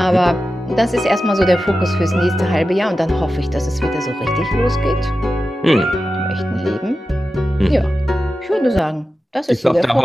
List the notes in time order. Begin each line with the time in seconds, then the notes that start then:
Already playing: C#5
0.00 F4 F#4
0.25 B1 D#4 F#4 G#4 B4
0.70 D#4 F#4 B4
0.95 D#4 F#4 G#4 B4 D#5
1.40 F#2 D#4 F#4 B4 F#5
1.54 F5
1.66 F#2 D#4 F#4 G#4 B4 E5
1.84 D#5
2.11 D#4 F#4 B4 F#5
2.38 D#4 F#4 G#4 B4
2.83 D#4 F#4 B4
3.09 C#2 C#4 F#4 G#4 B4
3.55 C#4 F#4 B4
3.82 C#4 F#4 G#4 B4
4.24 G#1 C#4 F#4 B4 C#5
4.42 B4
4.51 G#1 C#4 F#4 G#4 B4 C#5
4.96 C#4 F#4 B4
5.22 C#4 F#4 G#4 B4
5.68 C#4 F#4 B4 F5
5.92 F#2 F#4 A#4 C#5 F#5
6.38 F#4 C#5
6.65 F#4 A#4 C#5
7.09 C#2 F#4 C#5
7.34 C#2 F#4 A#4 C#5
7.81 F#4 C#5
8.08 F4 F#4 A#4 C#5
8.52 F4 F#4 C#5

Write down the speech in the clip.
Aber das ist erstmal so der Fokus fürs nächste halbe Jahr und dann hoffe ich, dass es wieder so richtig losgeht. Mhm. Im echten Leben. Mhm. Ja, ich würde sagen, das ist Ich glaube, so da Fokus.